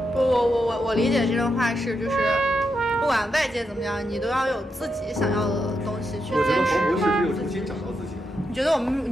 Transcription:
0.00 0.93 F2 medium
0.00 0.94 F3 soft
0.00 0.95 A3 soft
0.00 0.95 C#4 medium
0.00 0.98 D#4 soft
0.00 0.95 G#4 medium
0.00 0.40 D#5 soft
0.17 0.63 C#5 soft
0.44 0.76 B4 soft
0.69 1.06 A4 medium
0.95 5.18 A#2 medium
0.95 5.19 F3 soft
0.95 5.19 A#3 soft
0.95 5.19 C#4 soft
0.95 5.19 G#4 medium
2.07 2.76 C#5 loud
2.74 3.08 A#4 medium
3.77 4.32 A#4 soft
4.12 4.80 C5 medium
4.47 5.03 C#5 soft
4.81 5.38 D#5 medium
5.16 8.58 G#2 medium
5.16 6.92 F#3 medium
5.16 8.58 A3 soft
5.16 8.58 C4 soft
5.20 8.58 G#4 medium
6.31 6.95 C5 loud
6.94 8.58 F#3 soft
6.94 8.58 G#3 soft
6.94 8.58 F#4 soft
7.01 7.21 G#4 loud

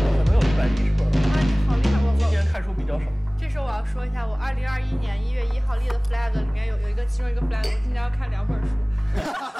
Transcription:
0.00 0.74 G#1 loud
0.06 snare soft
0.26 kick medium
0.26 ride medium
0.41 snare loud
0.41 ride medium
0.63 snare medium
0.77 1.86 G#1 loud
0.77 ride medium
0.98 ride soft
1.13 snare medium
1.13 ride medium
1.23 snare medium
1.23 ride medium
1.34 snare medium
1.34 ride medium
1.41 snare medium
1.41 ride medium
1.49 ride medium
1.70 snare soft
1.84 2.21 C#2 loud
1.84 snare loud
1.84 ride medium
2.20 2.52 D#2 loud
2.20 open hi-hat medium
2.41 ride soft
2.55 8.24 G#1 medium
2.55 ride medium
2.78 snare soft
2.92 snare soft
2.92 ride medium
3.27 ride medium
3.63 ride medium
3.98 ride medium
4.34 ride medium
4.70 ride medium
4.92 snare soft
5.06 ride medium
5.41 ride medium
5.77 ride medium
6.13 ride medium
6.35 snare soft
6.49 ride medium
6.70 ride soft
6.84 ride medium
7.19 ride medium
7.41 snare soft
7.55 ride medium
7.91 open hi-hat medium
8.12 ride soft
8.27 9.20 G#1 medium
8.27 ride medium
8.49 snare soft
8.62 snare soft
8.62 ride medium
8.98 ride medium

